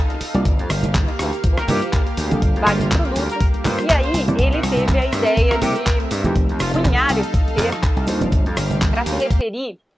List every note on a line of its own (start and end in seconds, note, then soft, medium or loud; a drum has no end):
0.00 0.43 D#4 medium
0.00 0.43 A4 medium
0.00 4.10 F5 medium
0.10 closed hi-hat soft
0.21 muted slap bass stroke soft
0.21 open hi-hat loud
0.34 0.43 C2 medium
0.34 0.52 G3 medium
0.34 0.52 A#3 medium
0.34 0.52 D4 medium
0.34 0.52 F4 medium
0.34 0.52 D5 medium
0.34 closed hi-hat soft
0.45 0.57 G1 medium
0.45 4.11 A#3 medium
0.45 4.11 G4 medium
0.45 kick loud
0.45 closed hi-hat medium
0.45 maracas soft
0.59 0.68 F2 medium
0.59 closed hi-hat soft
0.70 1.05 G1 medium
0.70 cross-stick medium
0.70 open hi-hat loud
0.70 maracas medium
0.83 closed hi-hat soft
0.83 low conga medium
0.83 maracas medium
0.94 kick loud
0.94 clap loud
0.94 closed hi-hat medium
0.94 high conga medium
0.94 maracas soft
1.08 closed hi-hat soft
1.19 1.31 D2 medium
1.19 cross-stick medium
1.19 open hi-hat loud
1.19 maracas medium
1.33 closed hi-hat soft
1.33 maracas soft
1.44 kick loud
1.44 closed hi-hat medium
1.44 maracas soft
1.58 1.66 A#4 medium
1.58 cross-stick medium
1.58 closed hi-hat soft
1.68 1.80 G2 medium
1.68 1.81 G3 medium
1.68 1.81 A#3 medium
1.68 1.81 D4 medium
1.68 1.81 F4 medium
1.68 1.84 G4 medium
1.68 1.81 A#4 medium
1.68 open hi-hat loud
1.68 high conga medium
1.68 low conga loud
1.68 maracas medium
1.82 closed hi-hat soft
1.82 maracas medium
1.93 kick loud
1.93 clap loud
1.93 closed hi-hat medium
1.93 maracas soft
2.07 closed hi-hat soft
2.17 2.29 D2 medium
2.17 open hi-hat loud
2.17 maracas medium
2.30 2.40 A#1 medium
2.30 3.62 G3 medium
2.30 3.62 A#3 medium
2.30 3.62 D4 medium
2.30 3.63 F4 medium
2.30 3.63 A4 loud
2.30 closed hi-hat soft
2.30 high conga medium
2.30 low conga medium
2.30 maracas medium
2.42 2.54 G1 loud
2.42 kick loud
2.42 closed hi-hat medium
2.42 maracas soft
2.56 2.65 F2 loud
2.56 closed hi-hat soft
2.67 3.01 G1 loud
2.67 2.75 F4 medium
2.67 cross-stick medium
2.67 open hi-hat loud
2.67 maracas medium
2.80 2.87 F4 medium
2.80 closed hi-hat soft
2.80 low conga medium
2.80 maracas soft
2.91 kick loud
2.91 clap loud
2.91 closed hi-hat medium
2.91 high conga loud
2.91 maracas soft
3.05 closed hi-hat soft
3.16 3.27 D2 medium
3.16 open hi-hat loud
3.16 maracas medium
3.30 3.44 A#4 medium
3.30 closed hi-hat soft
3.30 maracas soft
3.40 kick loud
3.40 closed hi-hat medium
3.40 maracas soft
3.54 muted slap bass stroke soft
3.54 closed hi-hat soft
3.65 3.76 G2 medium
3.65 3.84 G3 medium
3.65 3.84 A#3 medium
3.65 3.84 D4 medium
3.65 3.84 F4 medium
3.65 3.84 A#4 medium
3.65 3.81 C5 medium
3.65 clap medium
3.65 open hi-hat loud
3.65 high conga medium
3.65 low conga medium
3.65 maracas medium
3.79 cross-stick medium
3.79 closed hi-hat soft
3.79 maracas medium
3.89 kick loud
3.89 clap loud
3.89 closed hi-hat medium
3.89 maracas soft
4.03 4.20 C5 medium
4.03 closed hi-hat soft
4.14 4.25 C2 medium
4.14 6.33 C4 medium
4.14 6.33 A#4 medium
4.14 6.33 E5 medium
4.14 open hi-hat loud
4.14 maracas medium
4.27 4.37 E2 medium
4.27 4.45 G3 medium
4.27 4.45 A#3 medium
4.27 4.45 C4 medium
4.27 4.46 E4 medium
4.27 4.46 D5 loud
4.27 closed hi-hat soft
4.27 high conga medium
4.27 low conga medium
4.27 maracas medium
4.39 4.50 C2 loud
4.39 kick loud
4.39 closed hi-hat medium
4.39 maracas soft
4.52 4.61 A#2 loud
4.52 closed hi-hat soft
4.63 4.98 C2 loud
4.63 cross-stick medium
4.63 open hi-hat loud
4.63 maracas medium
4.77 closed hi-hat soft
4.77 low conga medium
4.77 maracas soft
4.88 kick loud
4.88 clap loud
4.88 closed hi-hat medium
4.88 high conga medium
4.88 maracas soft
5.02 closed hi-hat soft
5.12 5.24 G2 medium
5.12 cross-stick medium
5.12 open hi-hat loud
5.12 maracas medium
5.26 closed hi-hat soft
5.26 maracas soft
5.37 kick loud
5.37 closed hi-hat medium
5.37 maracas soft
5.51 5.59 A#4 medium
5.51 cross-stick medium
5.51 closed hi-hat soft
5.61 5.73 C3 medium
5.61 5.74 G3 medium
5.61 5.74 A#3 medium
5.61 5.75 C4 medium
5.61 5.75 E4 medium
5.61 5.78 G4 medium
5.61 5.75 A#4 medium
5.61 open hi-hat loud
5.61 high conga medium
5.61 low conga medium
5.61 maracas medium
5.75 closed hi-hat soft
5.75 maracas soft
5.86 kick loud
5.86 clap loud
5.86 closed hi-hat medium
5.86 maracas soft
6.00 closed hi-hat soft
6.11 6.22 G2 medium
6.11 open hi-hat loud
6.11 maracas medium
6.23 6.34 E2 medium
6.23 7.55 F3 medium
6.23 7.55 A3 medium
6.23 7.56 C4 medium
6.23 7.56 D#4 medium
6.23 7.56 G4 loud
6.23 closed hi-hat soft
6.23 high conga medium
6.23 low conga medium
6.23 maracas soft
6.35 6.47 F1 loud
6.35 8.30 D#4 medium
6.35 8.30 A4 medium
6.35 8.30 F5 medium
6.35 kick loud
6.35 closed hi-hat medium
6.35 maracas soft
6.49 6.58 D#2 medium
6.49 closed hi-hat soft
6.60 6.95 F1 medium
6.60 6.69 F4 medium
6.60 cross-stick medium
6.60 open hi-hat loud
6.60 maracas medium
6.74 6.81 F4 medium
6.74 closed hi-hat soft
6.74 low conga medium
6.74 maracas soft
6.85 kick loud
6.85 clap loud
6.85 closed hi-hat medium
6.85 high conga loud
6.85 maracas soft
6.99 closed hi-hat soft
7.09 7.21 C2 medium
7.09 open hi-hat loud
7.09 maracas medium
7.23 closed hi-hat soft
7.23 maracas soft
7.34 kick loud
7.34 closed hi-hat medium
7.34 maracas soft
7.48 muted slap bass stroke soft
7.48 closed hi-hat soft
7.57 7.70 F2 medium
7.57 clap medium
7.57 open hi-hat loud
7.57 high conga medium
7.57 low conga medium
7.57 maracas medium
7.72 cross-stick medium
7.72 closed hi-hat soft
7.72 maracas soft
7.83 kick loud
7.83 clap loud
7.83 closed hi-hat medium
7.83 maracas soft
7.97 8.06 C2 medium
7.97 closed hi-hat soft
8.07 8.19 D#2 medium
8.07 9.41 G3 medium
8.07 9.41 A#3 medium
8.07 9.41 D4 medium
8.07 9.41 F4 medium
8.07 9.41 C5 medium
8.07 open hi-hat loud
8.07 maracas medium
8.21 8.30 F1 medium
8.21 closed hi-hat soft
8.21 high conga medium
8.21 low conga medium
8.21 maracas medium
8.32 8.44 G1 medium
8.32 9.41 A#3 medium
8.32 9.41 G4 medium
8.32 9.41 F5 medium
8.32 kick loud
8.32 closed hi-hat medium
8.32 maracas soft
8.46 8.55 F2 medium
8.46 closed hi-hat soft
8.57 8.91 G1 medium
8.57 cross-stick medium
8.57 open hi-hat loud
8.57 maracas medium
8.71 closed hi-hat soft
8.71 low conga medium
8.71 maracas soft
8.81 kick loud
8.81 clap loud
8.81 closed hi-hat medium
8.81 high conga medium
8.81 maracas soft
8.95 closed hi-hat soft
9.06 9.17 D2 medium
9.06 open hi-hat loud
9.06 maracas medium
9.20 closed hi-hat soft
9.20 maracas medium
9.30 kick loud
9.30 closed hi-hat medium
9.30 maracas soft